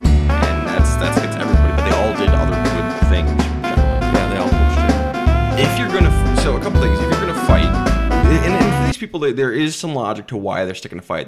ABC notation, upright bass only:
X:1
M:4/4
L:1/8
Q:"Swing" 1/4=161
K:D
V:1 name="Upright bass" clef=bass
D,,4 A,,,4 | D,,4 A,,,4 | D,,4 A,,,4 | D,,4 A,,,4 |
G,,,4 D,,4 | G,,,2 A,,,2 B,,,2 C,,2 |]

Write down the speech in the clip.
and that's that's gets everybody. But they all did other good things generally. Yeah, they all pitched in. If you're gonna, so a couple things. If you're gonna fight, and, and for these people, there- is some logic to why they're sticking to fight.